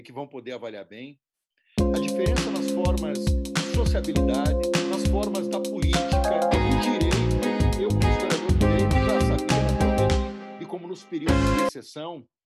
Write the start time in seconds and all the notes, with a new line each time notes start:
1.78 G#3 C#4 F4 C5, kick, closed hi-hat
1.96 closed hi-hat
2.08 closed hi-hat
2.26 kick, closed hi-hat
2.38 snare, clap, closed hi-hat
2.56 closed hi-hat
2.68 closed hi-hat
2.85 kick, closed hi-hat
2.98 closed hi-hat
3.15 closed hi-hat
3.27 kick, closed hi-hat
3.45 closed hi-hat
3.56 snare, clap, closed hi-hat
3.74 kick, closed hi-hat
3.86 kick, closed hi-hat
4.04 closed hi-hat
4.15 G#3 C#4 F4 C5, kick, closed hi-hat
4.34 closed hi-hat
4.45 kick, closed hi-hat
4.63 closed hi-hat
4.75 snare, clap, closed hi-hat
4.93 closed hi-hat
5.05 kick, closed hi-hat
5.23 closed hi-hat
5.35 closed hi-hat
5.53 closed hi-hat
5.65 closed hi-hat
5.82 kick, closed hi-hat
5.94 C5 F5, snare, clap, closed hi-hat
6.12 C#5 G5, kick, closed hi-hat
6.24 D#5 G#5, closed hi-hat
6.42 C5 F5, closed hi-hat
6.52 G#1 G#3 B3 D#4 F#4 G#4 B4, kick, closed hi-hat
6.71 closed hi-hat
6.83 closed hi-hat
7.01 A#1, kick, closed hi-hat
7.12 A#1, snare, clap, closed hi-hat
7.31 closed hi-hat
7.42 B3 D#4 G#4, closed hi-hat
7.60 G#1, kick, closed hi-hat
7.72 G#1, closed hi-hat
7.90 G#1, closed hi-hat
8.01 B3 D#4 G#4, kick, closed hi-hat
8.20 closed hi-hat
8.31 snare, clap, closed hi-hat
8.49 F#1, kick, closed hi-hat
8.61 G#1 G#3 C4 D#4 G4 C5, kick, closed hi-hat
8.79 G1, closed hi-hat
8.91 G#1 G#3 C4 G4, kick, closed hi-hat
9.09 closed hi-hat
9.21 A#1, kick, closed hi-hat
9.39 closed hi-hat
9.50 C2 D#5 G#5, snare, clap, closed hi-hat
9.69 closed hi-hat
9.80 G#3 C4 G4 C5 G5, kick, closed hi-hat
9.98 G#1 G4 C5, closed hi-hat
10.10 kick, snare
11.28 G#1 G#3 C#4 F4 C5, kick, closed hi-hat, crash
11.47 closed hi-hat
11.59 closed hi-hat